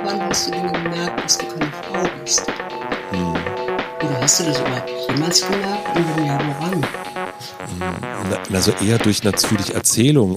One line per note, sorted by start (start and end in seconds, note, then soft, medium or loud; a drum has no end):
0.00 2.05 F4 loud
0.00 2.05 A#4 medium
0.00 2.05 D#5 medium
0.00 2.05 G5 medium
0.09 0.20 F1 loud
0.09 0.15 F2 medium
0.09 open hi-hat loud
0.20 0.29 F3 loud
0.20 closed hi-hat medium
0.31 0.35 F2 medium
0.31 kick loud
0.31 cross-stick loud
0.31 snare loud
0.31 closed hi-hat medium
0.42 0.52 F1 medium
0.42 closed hi-hat medium
0.53 0.64 F1 loud
0.53 cross-stick medium
0.53 open hi-hat loud
0.64 0.70 F2 loud
0.64 closed hi-hat medium
0.74 kick loud
0.74 snare loud
0.74 closed hi-hat medium
0.86 0.95 F1 medium
0.86 0.94 F3 loud
0.86 cross-stick loud
0.86 closed hi-hat medium
0.96 1.07 F1 loud
0.96 1.02 F1 medium
0.96 open hi-hat loud
1.07 1.18 F1 medium
1.07 1.19 A#2 medium
1.07 cross-stick medium
1.07 closed hi-hat medium
1.18 1.27 F2 medium
1.18 kick loud
1.18 snare loud
1.18 closed hi-hat medium
1.29 1.39 F1 medium
1.29 1.38 F2 loud
1.29 closed hi-hat medium
1.39 1.51 F1 loud
1.39 cross-stick loud
1.39 open hi-hat loud
1.51 closed hi-hat soft
1.61 1.67 F2 medium
1.61 kick loud
1.61 cross-stick medium
1.61 snare loud
1.61 closed hi-hat medium
1.72 1.82 F1 medium
1.72 1.81 F3 loud
1.72 closed hi-hat medium
1.83 1.94 F1 loud
1.83 1.89 F2 medium
1.83 open hi-hat loud
1.94 2.03 F3 loud
1.94 cross-stick loud
1.94 closed hi-hat medium
2.05 2.09 F#2 medium
2.05 7.26 F#4 medium
2.05 kick loud
2.05 cross-stick medium
2.05 snare loud
2.05 closed hi-hat medium
2.16 2.26 F#1 medium
2.16 5.35 A5 medium
2.16 closed hi-hat soft
2.26 2.38 F#1 medium
2.26 7.26 B4 medium
2.26 open hi-hat loud
2.38 2.44 F#2 loud
2.38 cross-stick medium
2.38 closed hi-hat medium
2.48 kick loud
2.48 snare loud
2.48 closed hi-hat medium
2.60 2.69 F#1 medium
2.60 2.68 F#3 loud
2.60 cross-stick medium
2.60 closed hi-hat medium
2.65 7.26 E5 medium
2.70 2.81 F#1 loud
2.70 2.76 F#1 medium
2.70 open hi-hat medium
2.81 2.92 F#1 medium
2.81 2.93 B2 medium
2.81 closed hi-hat soft
2.92 3.01 F#2 medium
2.92 kick loud
2.92 cross-stick loud
2.92 snare loud
2.92 closed hi-hat medium
3.03 3.13 F#1 medium
3.03 3.12 F#2 loud
3.03 closed hi-hat medium
3.13 3.25 F#1 loud
3.13 cross-stick medium
3.13 open hi-hat loud
3.35 3.41 F#2 medium
3.35 kick loud
3.35 snare loud
3.35 closed hi-hat medium
3.46 3.56 F#1 medium
3.46 3.55 F#3 loud
3.46 cross-stick loud
3.46 closed hi-hat medium
3.57 3.68 F#1 loud
3.57 3.61 F#2 medium
3.57 open hi-hat medium
3.68 3.77 F#3 loud
3.68 cross-stick medium
3.68 closed hi-hat medium
3.79 3.82 F#2 medium
3.79 kick loud
3.79 snare loud
3.79 closed hi-hat medium
3.90 4.00 F#1 medium
3.90 closed hi-hat soft
4.00 4.11 F#1 loud
4.00 cross-stick medium
4.00 open hi-hat loud
4.12 4.17 F#2 loud
4.12 closed hi-hat medium
4.22 kick loud
4.22 cross-stick medium
4.22 snare loud
4.22 closed hi-hat medium
4.33 4.43 F#1 medium
4.33 4.42 F#3 loud
4.33 closed hi-hat medium
4.44 4.50 F#1 medium
4.44 4.55 F#1 loud
4.44 open hi-hat medium
4.55 4.65 F#1 medium
4.55 4.67 B2 medium
4.55 cross-stick medium
4.55 closed hi-hat medium
4.66 4.75 F#2 medium
4.66 kick loud
4.66 snare loud
4.66 closed hi-hat medium
4.77 4.87 F#1 medium
4.77 4.85 F#2 loud
4.77 cross-stick medium
4.77 closed hi-hat medium
4.87 4.98 F#1 loud
4.87 open hi-hat loud
4.99 closed hi-hat soft
5.09 5.15 F#2 medium
5.09 kick loud
5.09 cross-stick loud
5.09 snare loud
5.09 closed hi-hat medium
5.20 5.30 F#1 medium
5.20 5.29 F#3 loud
5.20 7.27 G#5 medium
5.20 closed hi-hat medium
5.31 5.42 F#1 loud
5.31 5.35 F#2 medium
5.31 cross-stick medium
5.31 open hi-hat medium
5.42 5.51 F#3 loud
5.42 closed hi-hat medium
5.52 5.56 F#2 medium
5.52 kick loud
5.52 snare loud
5.52 closed hi-hat medium
5.64 5.74 F#1 medium
5.64 cross-stick medium
5.64 closed hi-hat medium
5.74 5.85 F#1 loud
5.74 open hi-hat loud
5.86 5.91 F#2 loud
5.86 cross-stick medium
5.86 closed hi-hat medium
5.96 kick loud
5.96 snare loud
5.96 closed hi-hat medium
6.07 6.17 F#1 medium
6.07 6.16 F#3 loud
6.07 closed hi-hat medium
6.18 6.28 F#1 loud
6.18 6.24 F#1 medium
6.18 cross-stick medium
6.18 open hi-hat medium
6.29 6.39 F#1 medium
6.29 6.41 B2 medium
6.29 closed hi-hat medium
6.39 6.49 F#2 medium
6.39 kick loud
6.39 cross-stick medium
6.39 snare loud
6.39 closed hi-hat medium
6.51 6.61 F#1 medium
6.51 6.59 F#2 loud
6.51 closed hi-hat medium
6.61 6.72 F#1 loud
6.61 open hi-hat loud
6.72 cross-stick medium
6.72 closed hi-hat soft
6.83 6.89 F#2 medium
6.83 kick loud
6.83 snare loud
6.83 closed hi-hat medium
6.94 7.04 F#1 medium
6.94 7.03 F#3 loud
6.94 cross-stick medium
6.94 closed hi-hat medium
7.05 7.16 F#1 loud
7.05 7.08 F#2 medium
7.05 open hi-hat medium
7.16 7.25 F#3 loud
7.16 closed hi-hat medium
7.26 7.30 F#2 medium
7.59 7.65 F#2 loud
7.81 7.90 F#3 loud
7.92 7.98 F#1 medium
8.03 8.15 B2 medium
8.13 8.23 F#2 medium
8.13 reverse cymbal medium
8.25 8.33 F#2 loud
8.35 8.44 F#2 loud
8.57 8.66 F#2 loud
8.68 8.80 F#2 medium
8.79 8.82 E2 medium
9.00 9.04 F2 medium
9.00 9.82 F4 loud
9.00 kick loud
9.00 cross-stick medium
9.00 snare loud
9.00 closed hi-hat medium
9.00 crash loud
9.00 impact medium
9.00 shaker soft
9.12 9.21 F1 medium
9.12 9.82 A#4 medium
9.12 closed hi-hat medium
9.22 9.33 F1 loud
9.22 open hi-hat loud
9.22 shaker medium
9.33 9.39 F2 loud
9.33 cross-stick medium
9.33 closed hi-hat medium
9.33 shaker soft
9.44 kick loud
9.44 snare loud
9.44 closed hi-hat medium
9.44 shaker soft
9.55 9.65 F1 medium
9.55 9.64 F3 loud
9.55 cross-stick medium
9.55 closed hi-hat medium
9.65 9.76 F1 loud
9.65 9.72 F1 medium
9.65 9.82 D#5 loud
9.65 open hi-hat medium
9.65 shaker medium
9.77 9.82 F1 medium
9.77 9.82 A#2 medium
9.77 closed hi-hat medium
9.77 shaker soft